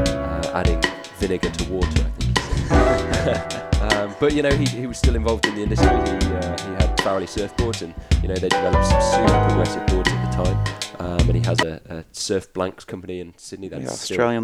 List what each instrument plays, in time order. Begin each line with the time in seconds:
Already playing: upright piano C#3 C#4 E4 B4 C#5
0.06 upright bass C#2, closed hi-hat
0.43 closed hi-hat
0.65 kick, closed hi-hat
0.83 cross-stick, closed hi-hat
1.04 closed hi-hat
1.21 muted upright bass stroke, closed hi-hat
1.43 upright bass E2, cross-stick, closed hi-hat
1.59 upright bass C#2, closed hi-hat
1.82 upright bass D#2, cross-stick, closed hi-hat
1.96 kick, closed hi-hat
2.20 upright bass B1, closed hi-hat
2.36 upright bass C#2, cross-stick, closed hi-hat
2.57 closed hi-hat
2.70 upright piano E3 D4, kick
2.75 upright bass E2, upright piano F#4 G4, open hi-hat
2.80 upright piano D#5
2.87 upright piano E5
2.98 closed hi-hat
3.14 closed hi-hat
3.35 closed hi-hat
3.50 closed hi-hat
3.73 kick, closed hi-hat
3.90 cross-stick, closed hi-hat
4.29 muted upright bass stroke, closed hi-hat
4.51 upright bass B1, cross-stick, closed hi-hat
4.66 closed hi-hat
4.89 muted upright bass stroke
5.04 upright bass D2, kick, closed hi-hat
5.28 closed hi-hat
5.43 cross-stick, closed hi-hat
5.66 upright bass B1
5.78 upright piano E3 D4
5.82 upright bass D2, upright piano F#4 G4, kick, closed hi-hat
5.87 upright piano F#5
6.06 closed hi-hat
6.21 upright bass E2, closed hi-hat
6.42 closed hi-hat
6.58 closed hi-hat
6.80 kick, closed hi-hat
6.98 cross-stick, closed hi-hat
7.36 muted upright bass stroke, closed hi-hat
7.58 upright bass G2, cross-stick, closed hi-hat
7.73 closed hi-hat
7.97 muted upright bass stroke
8.11 upright bass E2, kick, closed hi-hat
8.36 closed hi-hat
8.51 upright piano B4 G5, cross-stick, closed hi-hat
8.73 upright bass F#2, upright piano D5 B5, kick
8.90 upright bass F#1, upright piano C#5 A5, kick, closed hi-hat
9.12 upright piano B4 G5, closed hi-hat
9.24 upright bass G#1, upright piano G#3 D#4, kick
9.28 upright piano A#4 B4, closed hi-hat
9.34 upright piano F#5
9.50 closed hi-hat
9.65 closed hi-hat
9.88 kick, closed hi-hat
10.05 upright bass B1, cross-stick, closed hi-hat
10.44 upright bass G#1, closed hi-hat
10.66 cross-stick, closed hi-hat
10.82 closed hi-hat
11.05 muted upright bass stroke
11.19 upright bass A#1, kick, closed hi-hat
11.44 closed hi-hat
11.58 upright piano B5, cross-stick, closed hi-hat